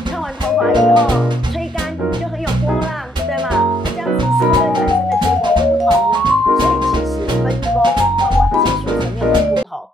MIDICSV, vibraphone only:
0, 0, Header, 1, 2, 480
1, 0, Start_track
1, 0, Key_signature, -6, "minor"
1, 0, Tempo, 343840
1, 81, Time_signature, 4, 2, 24, 8
1, 13441, End_track
2, 0, Start_track
2, 0, Title_t, "Vibraphone"
2, 0, Program_c, 0, 11
2, 603, Note_on_c, 0, 75, 84
2, 1030, Note_off_c, 0, 75, 0
2, 1067, Note_on_c, 0, 77, 99
2, 1347, Note_off_c, 0, 77, 0
2, 4456, Note_on_c, 0, 76, 74
2, 4879, Note_off_c, 0, 76, 0
2, 4926, Note_on_c, 0, 82, 95
2, 5094, Note_off_c, 0, 82, 0
2, 5904, Note_on_c, 0, 82, 90
2, 6167, Note_off_c, 0, 82, 0
2, 6176, Note_on_c, 0, 83, 113
2, 6335, Note_off_c, 0, 83, 0
2, 6376, Note_on_c, 0, 80, 75
2, 6643, Note_off_c, 0, 80, 0
2, 6647, Note_on_c, 0, 79, 85
2, 6810, Note_off_c, 0, 79, 0
2, 6852, Note_on_c, 0, 78, 96
2, 7121, Note_off_c, 0, 78, 0
2, 7145, Note_on_c, 0, 80, 94
2, 7300, Note_off_c, 0, 80, 0
2, 7325, Note_on_c, 0, 78, 81
2, 7460, Note_off_c, 0, 78, 0
2, 7488, Note_on_c, 0, 77, 73
2, 7622, Note_off_c, 0, 77, 0
2, 7651, Note_on_c, 0, 75, 84
2, 7784, Note_off_c, 0, 75, 0
2, 7812, Note_on_c, 0, 73, 78
2, 8081, Note_off_c, 0, 73, 0
2, 8100, Note_on_c, 0, 77, 94
2, 8257, Note_off_c, 0, 77, 0
2, 8291, Note_on_c, 0, 82, 92
2, 8561, Note_off_c, 0, 82, 0
2, 8588, Note_on_c, 0, 85, 102
2, 8741, Note_off_c, 0, 85, 0
2, 8788, Note_on_c, 0, 84, 89
2, 9660, Note_off_c, 0, 84, 0
2, 10686, Note_on_c, 0, 77, 85
2, 10957, Note_off_c, 0, 77, 0
2, 10984, Note_on_c, 0, 80, 86
2, 11139, Note_off_c, 0, 80, 0
2, 11169, Note_on_c, 0, 82, 92
2, 11439, Note_off_c, 0, 82, 0
2, 11458, Note_on_c, 0, 79, 89
2, 11615, Note_off_c, 0, 79, 0
2, 11645, Note_on_c, 0, 80, 88
2, 11917, Note_off_c, 0, 80, 0
2, 11925, Note_on_c, 0, 83, 110
2, 12026, Note_off_c, 0, 83, 0
2, 12882, Note_on_c, 0, 75, 83
2, 13046, Note_off_c, 0, 75, 0
2, 13077, Note_on_c, 0, 74, 83
2, 13352, Note_off_c, 0, 74, 0
2, 13355, Note_on_c, 0, 72, 91
2, 13441, Note_off_c, 0, 72, 0
2, 13441, End_track
0, 0, End_of_file